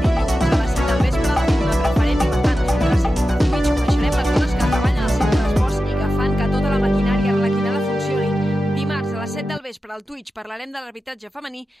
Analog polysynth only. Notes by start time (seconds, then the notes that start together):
0.04 E4
0.41 E4
0.76 C#4
1.13 E4
1.36 E4
1.96 D4
2.81 E4
3.52 D4
3.88 D4
4.24 D4
4.60 B3
4.96 A3
5.20 G#3
5.56 G3